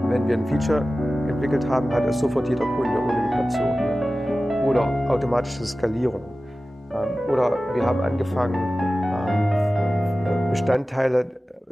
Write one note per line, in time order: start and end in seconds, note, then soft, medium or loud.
0.00 0.53 F#2 medium
0.00 0.02 A3 soft
0.00 0.47 A3 soft
0.00 0.03 C#4 soft
0.00 0.47 C#4 soft
0.00 0.03 F#4 soft
0.00 0.47 F#4 soft
0.00 1.91 C#5 medium
0.00 0.53 F#5 medium
0.51 0.96 D2 medium
0.98 1.42 B3 soft
0.98 1.42 D4 soft
0.98 1.42 F#4 soft
1.46 1.88 B3 soft
1.46 1.88 D4 soft
1.46 1.89 F#4 soft
1.91 2.37 B1 medium
1.91 2.62 D5 medium
2.39 2.83 B3 soft
2.39 2.84 D4 soft
2.39 2.84 F#4 soft
2.61 2.86 B5 medium
2.85 3.29 B3 soft
2.85 3.29 D4 soft
2.85 3.29 F#4 soft
2.85 3.10 A5 medium
3.09 3.32 G#5 medium
3.32 3.78 B1 soft
3.32 3.55 F#5 medium
3.54 3.78 E5 medium
3.78 4.24 G#3 soft
3.78 4.24 D4 soft
3.78 4.24 G#4 soft
3.78 4.02 D5 medium
4.02 4.27 C#5 medium
4.27 4.72 G#3 soft
4.27 4.74 D4 soft
4.27 4.74 G#4 soft
4.27 4.52 D5 medium
4.50 4.76 E5 medium
4.72 7.76 C#2 soft
4.72 7.76 G#3 soft
4.72 7.77 C#4 soft
4.72 7.41 G#4 soft
4.72 6.91 F5 medium
6.90 7.04 D5 medium
7.03 7.17 C#5 medium
7.17 7.30 B4 soft
7.28 7.43 A4 medium
7.42 7.56 G#4 soft
7.55 7.69 A4 medium
7.68 7.81 B4 medium
7.80 8.29 F#2 soft
7.80 8.55 C#5 medium
8.31 8.76 F#3 soft
8.31 8.76 C#4 soft
8.31 8.77 A4 soft
8.54 8.79 A5 medium
8.79 9.24 F#3 soft
8.79 9.25 C#4 soft
8.79 9.25 A4 soft
8.79 9.04 G#5 medium
9.03 9.28 F#5 medium
9.27 9.76 G#2 medium
9.27 9.52 F5 medium
9.51 9.77 D#5 medium
9.76 10.23 F3 soft
9.76 10.23 B3 soft
9.76 10.23 G#4 soft
9.76 10.24 F5 medium
10.25 10.70 F3 soft
10.25 10.70 B3 soft
10.25 10.70 G#4 soft
10.25 10.73 F5 medium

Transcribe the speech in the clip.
wenn wir ein Feature entwickelt haben, hat es sofort jeder Kunde ohne Migration. Ja? Oder automatische Skalierung. Ähm, oder wir haben angefangen, ähm, äh, Bestandteile